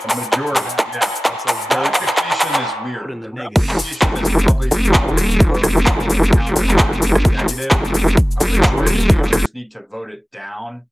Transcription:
0.00 shaker
0.10 clap, open hi-hat, shaker
0.23 closed hi-hat, shaker
0.33 kick, clap, closed hi-hat, shaker
0.47 shaker
0.56 clap, open hi-hat, shaker
0.69 closed hi-hat, shaker
0.79 kick, clap, closed hi-hat, shaker
0.93 shaker
1.02 clap, open hi-hat, shaker
1.15 closed hi-hat, shaker
1.25 kick, clap, closed hi-hat, shaker
1.39 shaker
1.48 clap, open hi-hat, shaker
1.61 closed hi-hat, shaker
1.71 kick, clap, closed hi-hat, shaker
1.85 clap, shaker
1.94 clap, open hi-hat, shaker
2.08 clap, closed hi-hat, shaker
2.17 kick, clap, closed hi-hat, shaker
2.31 clap, shaker
2.40 clap, open hi-hat, shaker
2.54 clap, closed hi-hat, shaker
3.56 wobble bass F1, kick, closed hi-hat, crash, shaker
3.69 clap, shaker
3.79 open hi-hat, shaker
3.92 closed hi-hat, shaker
4.02 wobble bass F1, kick, clap, closed hi-hat, shaker
4.15 closed hi-hat, shaker
4.25 open hi-hat, shaker
4.38 closed hi-hat, shaker
4.48 kick, closed hi-hat, shaker
4.62 shaker
4.71 wobble bass F1, open hi-hat, shaker
4.85 closed hi-hat, shaker
4.94 wobble bass F1, kick, clap, closed hi-hat, shaker
5.08 wobble bass D#1, shaker
5.17 cross-stick, open hi-hat, shaker
5.31 closed hi-hat, shaker
5.40 kick, closed hi-hat, shaker
5.54 wobble bass F1, shaker
5.63 cross-stick, open hi-hat, shaker
5.77 closed hi-hat, shaker
5.86 wobble bass F1, kick, clap, closed hi-hat, shaker
6.00 closed hi-hat, shaker
6.10 open hi-hat, shaker
6.23 closed hi-hat, shaker
6.33 wobble bass F1, kick, closed hi-hat, shaker
6.47 shaker
6.56 wobble bass F1, open hi-hat, shaker
6.69 clap, closed hi-hat, shaker
6.79 kick, clap, closed hi-hat, shaker
6.93 shaker
7.02 open hi-hat, shaker
7.15 wobble bass G1, cross-stick, closed hi-hat, shaker
7.25 wobble bass F1, kick, closed hi-hat, shaker
7.38 clap, shaker
7.48 open hi-hat, shaker
7.62 closed hi-hat, shaker
7.71 wobble bass F1, kick, clap, closed hi-hat, shaker
7.85 closed hi-hat, shaker
7.94 open hi-hat, shaker
8.08 closed hi-hat, shaker
8.17 kick, closed hi-hat, shaker
8.31 shaker
8.40 wobble bass F1, open hi-hat, shaker
8.54 closed hi-hat, shaker
8.63 wobble bass F1, kick, clap, closed hi-hat, shaker
8.77 wobble bass D#1, shaker
8.86 cross-stick, open hi-hat, shaker
9.00 closed hi-hat, shaker
9.10 kick, closed hi-hat, shaker
9.23 wobble bass F1, shaker
9.33 cross-stick, open hi-hat, shaker

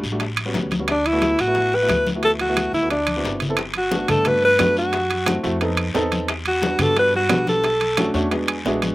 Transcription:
0.03 upright bass A1, high bongo, high conga, short guiro
0.12 grand piano G3 A3 D4 F#4
0.20 high bongo, high conga, high timbale, long guiro
0.37 high conga, high timbale, claves
0.45 grand piano G3 B3 C#4 F#4
0.54 upright bass D2, high bongo, low bongo, high conga, short guiro
0.71 high bongo, high conga, high timbale, short guiro
0.79 grand piano G3 B3 C#4 F#4
0.88 alto saxophone D4, high bongo, high conga, high timbale, long guiro, claves
1.06 alto saxophone E4, high conga, high timbale
1.13 grand piano A3 B3 E4 F#4
1.22 high bongo, high conga, high timbale, short guiro
1.39 upright bass A1, alto saxophone F#4, high conga, high timbale, short guiro, claves
1.48 grand piano A3 B3 E4 F#4
1.55 high bongo, high conga, long guiro
1.73 alto saxophone B4, high conga
1.82 grand piano A3 B3 E4 F#4
1.89 upright bass D2, high bongo, low bongo, high conga, high timbale, short guiro, claves
2.07 high conga, short guiro
2.15 grand piano A3 B3 E4 F#4
2.23 alto saxophone A4, high bongo, high conga, high timbale, long guiro
2.39 alto saxophone F#4, high bongo, high conga, high timbale
2.49 grand piano A3 B3 E4 F#4
2.57 high bongo, high conga, high timbale, short guiro, claves
2.73 upright bass D2, alto saxophone E4, high bongo, high conga, short guiro
2.82 grand piano A3 B3 E4 F#4
2.90 alto saxophone D4, high bongo, high conga, high timbale, long guiro
3.07 high conga, high timbale, claves
3.16 grand piano B3 C4 E4 F#4
3.24 upright bass G1, high bongo, low bongo, short guiro
3.40 high bongo, low conga, high timbale, short guiro
3.49 grand piano B3 C4 E4 A4
3.57 high bongo, high conga, high timbale, long guiro, claves
3.74 high conga, high timbale
3.78 alto saxophone F#4
3.91 grand piano A3 B3 D4 F#4, high bongo, high conga, low timbale, short guiro
4.08 upright bass G2, grand piano A3 B3 D4 A4, alto saxophone A4, low conga, high timbale, short guiro, claves
4.25 grand piano A3 B3 D4 F#4, alto saxophone B4, high bongo, high conga, low conga, high timbale, long guiro
4.43 alto saxophone B4, high conga
4.58 upright bass F#2, grand piano A3 B3 D4 F#4, high bongo, low bongo, high conga, high timbale, low timbale, short guiro, claves
4.77 alto saxophone F#4, short guiro
4.93 high bongo, high conga, high timbale, long guiro
5.11 high bongo, high conga, high timbale
5.26 grand piano A3 C4 E4 F#4, high bongo, high conga, high timbale, low timbale, short guiro, claves
5.43 upright bass F2, grand piano A3 C4 E4 F#4, high bongo, short guiro
5.61 grand piano B3 C4 D#4 A4, high bongo, high conga, high timbale, long guiro
5.77 high bongo, high conga, high timbale, claves
5.94 upright bass E2, grand piano B3 C4 D#4 A4, high bongo, low bongo, high conga, low timbale, short guiro
6.12 high conga, high timbale, short guiro
6.28 high bongo, high conga, high timbale, long guiro, claves
6.45 alto saxophone F#4, high conga, high timbale
6.62 grand piano G3 B3 D4 F#4, high bongo, high conga, low timbale, short guiro
6.79 upright bass G2, grand piano G3 B3 D4 F#4, alto saxophone A4, low conga, high timbale, short guiro, claves
6.96 grand piano G3 B3 D4 F#4, alto saxophone B4, high bongo, high conga, high timbale, long guiro
7.13 alto saxophone F#4, high conga
7.29 upright bass B1, grand piano G3 B3 D4 F#4, high bongo, low bongo, high conga, high timbale, low timbale, short guiro, claves
7.47 alto saxophone A4, high conga, short guiro
7.64 high bongo, high conga, high timbale, long guiro
7.80 high bongo, high conga, high timbale
7.97 grand piano A3 C#4 D4 F#4, high bongo, high conga, high timbale, low timbale, short guiro, claves
8.14 upright bass E2, grand piano A3 C#4 D4 F#4, high bongo, short guiro
8.31 grand piano G#3 B3 F#4, high bongo, high conga, high timbale, long guiro
8.48 grand piano G#5, high bongo, high conga, high timbale, claves
8.65 upright bass A1, grand piano G#3 B3 D4 F#4 E5, high bongo, low bongo, high conga, low timbale, short guiro
8.82 high conga, high timbale, short guiro

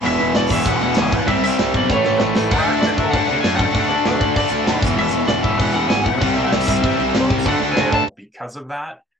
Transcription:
Already playing: distorted electric guitar E2 B2 E3
0.03 picked electric bass E1, overdriven electric guitar E2 B2 E3, lead electric guitar E5, crash
0.19 picked electric bass E1, overdriven electric guitar E2 B2 E3, crash
0.35 picked electric bass E1, overdriven electric guitar E2 B2 E3, lead electric guitar D5, snare, crash
0.50 picked electric bass E1, overdriven electric guitar E2 B2 E3, lead electric guitar E5, kick, crash
0.65 picked electric bass E1, overdriven electric guitar E2 B2 E3, lead electric guitar F#5, kick, crash
0.81 picked electric bass E1, overdriven electric guitar E2 B2 E3, lead electric guitar F#5, crash
0.97 picked electric bass C#2, overdriven electric guitar E2 B2 E3, lead electric guitar G#5, snare, crash
1.12 overdriven electric guitar E2 B2 E3, lead electric guitar F#5, kick, crash
1.27 picked electric bass C2, overdriven electric guitar C3 G3 C4, lead electric guitar E5, kick, crash
1.43 overdriven electric guitar C3 G3 C4, lead electric guitar E5, crash
1.59 picked electric bass C2, overdriven electric guitar C3 G3 C4, snare, crash
1.74 picked electric bass B1, overdriven electric guitar C3 G3 C4, lead electric guitar D5, kick, crash
1.90 picked electric bass A1, overdriven electric guitar A2 E3 A3, lead electric guitar C#5, kick, snare
2.05 picked electric bass A1, overdriven electric guitar A2 E3 A3, snare
2.20 picked electric bass A1, overdriven electric guitar A2 E3 A3, snare
2.35 picked electric bass A1, overdriven electric guitar A2 E3 A3, snare
2.51 picked electric bass D2, overdriven electric guitar D3 A3 D4, lead electric guitar F#5, kick, crash
2.66 picked electric bass D2, overdriven electric guitar D3 A3 D4, lead electric guitar E5, crash
2.81 picked electric bass D2, overdriven electric guitar D3 A3 D4, lead electric guitar D5, snare, crash
2.97 picked electric bass D2, overdriven electric guitar D3 A3 D4, lead electric guitar E5, kick, crash
3.11 picked electric bass D2, overdriven electric guitar D3 A3 D4, lead electric guitar F#5, kick, crash
3.25 picked electric bass D2, overdriven electric guitar D3 A3 D4, lead electric guitar F#5, crash
3.40 picked electric bass F#2, overdriven electric guitar D3 A3 D4, lead electric guitar G#5, snare, crash
3.56 overdriven electric guitar D3 A3 D4, lead electric guitar F#5, kick, crash
3.72 picked electric bass D2, overdriven electric guitar D3 A3 D4, lead electric guitar F#5, kick, crash
3.88 overdriven electric guitar D3 A3 D4, lead electric guitar D5, crash
4.04 picked electric bass D2, overdriven electric guitar D3 A3 D4, snare, crash
4.19 picked electric bass D2, overdriven electric guitar D3 A3 D4, lead electric guitar D5, kick, crash
4.35 overdriven electric guitar D3 A3 D4, picked electric bass D3, lead electric guitar D5, kick, crash
4.50 picked electric bass D2, overdriven electric guitar D3 A3 D4, crash
4.66 picked electric bass D#2, overdriven electric guitar D3 A3 D4, snare, crash
4.81 picked electric bass E1, overdriven electric guitar E2 B2 E3, kick, crash
4.96 picked electric bass E1, overdriven electric guitar E2 B2 E3, lead electric guitar E5, crash
5.12 picked electric bass E1, overdriven electric guitar E2 B2 E3, crash
5.28 picked electric bass E1, overdriven electric guitar E2 B2 E3, lead electric guitar D5, snare, crash
5.43 picked electric bass E1, overdriven electric guitar E2 B2 E3, lead electric guitar E5, kick, crash
5.58 picked electric bass E1, overdriven electric guitar E2 B2 E3, lead electric guitar F#5, kick, crash
5.74 picked electric bass E1, overdriven electric guitar E2 B2 E3, lead electric guitar F#5, crash
5.89 picked electric bass G#1, overdriven electric guitar E2 B2 E3, lead electric guitar G#5, snare, crash
6.04 overdriven electric guitar E2 B2 E3, lead electric guitar F#5, kick, crash
6.18 picked electric bass C2, overdriven electric guitar C3 G3, lead electric guitar F#5, kick, crash
6.22 overdriven electric guitar C4
6.34 overdriven electric guitar G3 C4, lead electric guitar E5, crash
6.38 overdriven electric guitar C3
6.52 picked electric bass C2, overdriven electric guitar C3 G3 C4, snare, crash
6.66 picked electric bass C2, overdriven electric guitar C3 G3 C4, lead electric guitar E5, kick, crash
6.83 overdriven electric guitar C3 G3 C4, picked electric bass C3, lead electric guitar E5, kick, crash
6.97 picked electric bass C2, overdriven electric guitar C3 G3 C4, crash
7.13 picked electric bass C2, overdriven electric guitar C3 G3 C4, snare, crash
7.30 picked electric bass C2, overdriven electric guitar C3 G3 C4, kick, crash
7.45 picked electric bass D2, overdriven electric guitar D3 A3 D4, lead electric guitar F#5, kick, crash
7.61 picked electric bass D2, overdriven electric guitar D3 A3 D4, crash
7.72 lead electric guitar G#5
7.77 picked electric bass D2, overdriven electric guitar D3 A3 D4, snare, crash
7.92 picked electric bass D2, overdriven electric guitar D3 A3 D4, lead electric guitar A5, kick, crash

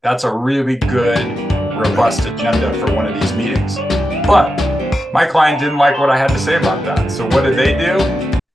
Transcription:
0.81 steel-string acoustic guitar G2, upright bass G2, clean electric guitar G2 D3, kick, closed hi-hat
1.03 clean electric guitar G2 D3 D5, muted upright bass stroke
1.15 clean electric guitar G2 E3 A#4, upright bass B2, steel-string acoustic guitar D3 G3 B3 G4, snare, closed hi-hat
1.36 clean electric guitar G2 E3, steel-string acoustic guitar B3 G4, muted upright bass stroke, closed hi-hat
1.50 upright bass F#2, clean electric guitar G2 D3 D5, steel-string acoustic guitar D3, kick, closed hi-hat
1.70 clean electric guitar G2 D3 F5, muted upright bass stroke
1.84 clean electric guitar G2 E3 D5, upright bass G2, steel-string acoustic guitar D3 G3 B3 G4, snare, closed hi-hat
2.05 clean electric guitar G2 E3, steel-string acoustic guitar B3 G4, muted upright bass stroke
2.18 upright bass A2, clean electric guitar D3 A3, steel-string acoustic guitar D3, kick, closed hi-hat
2.39 clean electric guitar D3 A3 D5, muted upright bass stroke
2.52 upright bass D2, clean electric guitar D3 B3 A#4, steel-string acoustic guitar D3 A3 C4 F#4, snare, closed hi-hat
2.72 clean electric guitar D3 B3, steel-string acoustic guitar C4 F#4, closed hi-hat
2.87 upright bass E2, steel-string acoustic guitar A2, clean electric guitar D3 A3 D5, kick, closed hi-hat
3.08 clean electric guitar D3 A3 F5, muted upright bass stroke
3.20 upright bass F#2, steel-string acoustic guitar D3 A3 C4 F#4, clean electric guitar D3 B3 D5, snare, closed hi-hat
3.42 clean electric guitar D3 B3, steel-string acoustic guitar C4 F#4, muted upright bass stroke
3.55 steel-string acoustic guitar G2, upright bass G2, clean electric guitar G2 D3, kick, closed hi-hat
3.76 clean electric guitar G2 D3 D5, muted upright bass stroke
3.90 upright bass C2, clean electric guitar G2 E3, steel-string acoustic guitar D3 G3 B3 G4, snare, closed hi-hat
4.10 clean electric guitar G2 E3 F5, steel-string acoustic guitar B3 G4, closed hi-hat
4.24 upright bass D2, clean electric guitar G2 D3, steel-string acoustic guitar D3, kick, closed hi-hat
4.46 clean electric guitar G2 D3
4.58 upright bass C2, clean electric guitar G2 E3 D5, steel-string acoustic guitar D3 G3 B3 G4, snare, closed hi-hat
4.79 clean electric guitar G2 E3 C5, steel-string acoustic guitar B3 G4, muted upright bass stroke
4.92 kick, crash
5.46 clean electric guitar F#5 A#5
5.60 clean electric guitar F#5 A#5
5.81 clean electric guitar F#5 A#5
5.94 clean electric guitar A5 C6
6.16 clean electric guitar B5
6.28 steel-string acoustic guitar G2, upright bass G2, clean electric guitar G2 D3, kick, crash
6.50 clean electric guitar G2 D3, muted upright bass stroke, closed hi-hat
6.62 clean electric guitar G2 E3 B4, upright bass B2, steel-string acoustic guitar D3 G3 B3 G4, snare, closed hi-hat
6.84 clean electric guitar G2 D3 A4, muted upright bass stroke, closed hi-hat
6.96 upright bass G2, clean electric guitar G2 F3, steel-string acoustic guitar B2, kick, closed hi-hat
7.18 clean electric guitar G2 F3, muted upright bass stroke, closed hi-hat
7.30 upright bass E2, clean electric guitar G2 E3 B4, steel-string acoustic guitar C3, snare, closed hi-hat
7.51 clean electric guitar G2 D3 B4, muted upright bass stroke, closed hi-hat
7.65 upright bass D2, clean electric guitar D3 A3 D5, steel-string acoustic guitar D3, kick, closed hi-hat
7.86 clean electric guitar D3 A3 D5, closed hi-hat
7.98 upright bass B1, steel-string acoustic guitar D3 A3 C4 F#4, clean electric guitar D3 B3, snare, closed hi-hat
8.19 clean electric guitar D3 A3, steel-string acoustic guitar C4 F#4, muted upright bass stroke, closed hi-hat
8.32 upright bass A1, steel-string acoustic guitar A2, clean electric guitar D3 C4, kick, closed hi-hat

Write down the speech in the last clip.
That's a really good, robust right. agenda for one of these meetings. Mm-hmm. But my client didn't like what I had to say about that. So what did they do?